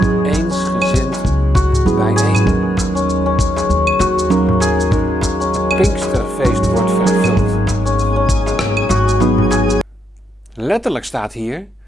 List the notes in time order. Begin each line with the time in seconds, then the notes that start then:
Already playing: E2 B3 C#4 E4 F#4 G#4
0.00 F#3 G#3 C#4 E4, kick, darbuka dum, shaker
0.04 G#4
0.33 kick, darbuka tek, shaker
0.51 C#4, shaker
0.65 shaker
0.81 C#4, claves
0.94 kick, shaker
1.12 G#3, darbuka ka, darbuka tek, shaker
1.25 C#2, kick, shaker
1.55 F#4, kick, darbuka tek, shaker
1.72 darbuka dum, shaker
1.85 G#2 F#3 B3 C#4 E4 G#4, shaker
2.16 G#4, shaker
2.34 darbuka ka, darbuka dum, claves, shaker
2.45 D#2 F#3 G#3 C#4 D#4 A#4, kick, darbuka dum, shaker
2.77 kick, darbuka tek, shaker
2.95 C#4, shaker
3.09 shaker
3.26 C#4
3.39 kick, shaker
3.56 G#3, darbuka ka, darbuka tek, shaker
3.69 D#2, shaker
3.87 claves
3.99 D#2 F#4, darbuka ka, darbuka tek, shaker
4.19 shaker
4.30 F#3 A#3 C#4 D#4 A#4, darbuka tek, shaker
4.49 darbuka dum
4.60 G#4, darbuka tek, shaker
4.79 darbuka ka, shaker
4.90 F#3 G#3 C#4 D#4 A#4, kick, darbuka dum, shaker
5.21 kick, darbuka tek, shaker
5.40 C#4, shaker
5.54 shaker
5.71 C#4, claves
5.84 kick, shaker
6.01 G#3, darbuka ka, darbuka tek, shaker
6.14 kick, swell, shaker
6.44 G#2 F#3 C#4 D#4 F#4 C#5, kick, darbuka tek, shaker
6.63 D#2, darbuka dum, shaker
6.76 A#3, shaker
7.05 F#3 C#4 D#4 G#4 A#4, shaker
7.24 darbuka ka, darbuka dum, claves, shaker
7.35 G#1 F#3 G#3 B3 D#4 G#4 G#5, kick, darbuka dum, shaker
7.39 G#4
7.67 kick, darbuka tek, shaker
7.85 C#4, shaker
7.99 shaker
8.16 C#4
8.29 kick, shaker
8.46 G#3, darbuka ka, darbuka tek, shaker
8.59 G#1, cross-stick, shaker
8.77 claves
8.89 G#1 F#4, darbuka ka, darbuka tek, shaker
9.08 shaker
9.20 F#3 B3 D#4 G#4, darbuka tek, shaker
9.38 darbuka dum
9.51 G#4, darbuka tek, shaker
9.69 darbuka ka, shaker